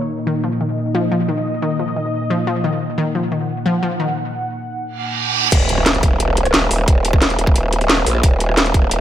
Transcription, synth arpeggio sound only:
0.27 0.39 D#3 loud
0.44 0.52 F3 medium
0.61 0.65 D#3 medium
0.95 1.02 F3 loud
1.12 1.19 F3 loud
1.28 1.33 D#3 medium
1.62 1.74 D#3 loud
1.79 1.87 F3 medium
1.96 2.01 D#3 medium
2.30 2.38 F3 loud
2.47 2.55 F3 loud
2.64 2.69 D#3 loud
2.98 3.10 D#3 loud
3.15 3.23 F3 medium
3.32 3.37 D#3 medium
3.66 3.74 F3 loud
3.83 3.91 F3 loud
4.00 4.04 D#3 medium

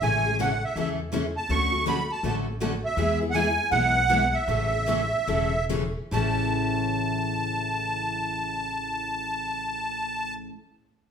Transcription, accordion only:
0.03 0.37 G#5 loud
0.41 0.64 F#5 medium
0.65 0.76 E5 medium
0.79 0.89 E5 medium
1.37 1.51 A5 medium
1.51 1.85 C#6 loud
1.88 2.11 B5 medium
2.11 2.24 A5 medium
2.26 2.36 A5 medium
2.85 3.19 E5 medium
3.31 3.35 F#5 medium
3.35 3.69 G#5 medium
3.72 4.35 F#5 loud
4.34 5.65 E5 medium
6.13 10.34 A5 medium

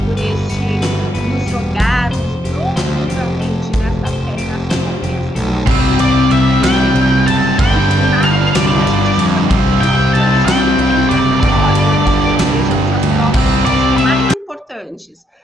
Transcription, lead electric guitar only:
6.00 6.29 D5 medium
6.32 6.63 E5 medium
6.63 7.23 G5 loud
7.27 7.59 A5 loud
7.59 8.25 G5 loud
8.23 8.55 F5 medium
8.56 9.23 D5 medium
9.81 10.13 G5 loud
10.13 10.45 A5 loud
10.45 11.12 G5 loud
11.09 11.39 D5 medium
11.40 12.33 D5 medium
13.65 13.97 D5 medium
13.97 14.31 E5 medium
14.29 14.34 G5 loud

